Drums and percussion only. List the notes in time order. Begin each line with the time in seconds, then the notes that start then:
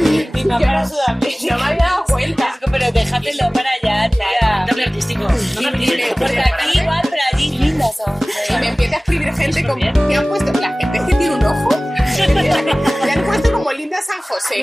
0.05 snare, clap, closed hi-hat
0.34 open hi-hat
0.63 kick, closed hi-hat
0.92 closed hi-hat
1.21 snare, clap, closed hi-hat
1.50 closed hi-hat
1.79 kick, closed hi-hat
2.08 kick, closed hi-hat
2.37 snare, clap, closed hi-hat
2.66 kick, closed hi-hat
2.96 kick, closed hi-hat
3.24 closed hi-hat
3.54 snare, clap, closed hi-hat
3.83 closed hi-hat
4.12 kick, closed hi-hat
4.41 kick, closed hi-hat
4.70 snare, clap, closed hi-hat
5.00 closed hi-hat
5.29 kick, closed hi-hat
5.58 closed hi-hat
5.87 snare, clap, closed hi-hat
6.16 closed hi-hat
6.45 kick, closed hi-hat
6.74 kick, closed hi-hat
7.03 snare, clap, closed hi-hat
7.32 kick, closed hi-hat
7.62 kick, closed hi-hat
7.91 closed hi-hat
8.20 snare, clap, closed hi-hat
8.49 closed hi-hat
8.78 kick, closed hi-hat
9.07 kick, closed hi-hat
9.37 high tom
9.52 mid tom
9.66 mid tom
9.81 floor tom
9.95 kick, crash
10.24 closed hi-hat
10.54 snare, clap, closed hi-hat
10.82 closed hi-hat
11.12 kick, closed hi-hat
11.41 kick, closed hi-hat
11.70 snare, clap, closed hi-hat
11.99 kick, closed hi-hat
12.28 kick, closed hi-hat
12.57 closed hi-hat
12.86 snare, clap, closed hi-hat
13.15 closed hi-hat
13.45 kick, closed hi-hat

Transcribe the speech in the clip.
Yo para no- Sudamérica. No me había dado cuenta. Pero déjatelo para allá, tía. Nombre artístico. Porque aquí igual, pero allí linda son. Y me empieza a escribir gente con, te han puesto, la gente es que tiene un ojo, te han puesto como Linda San José.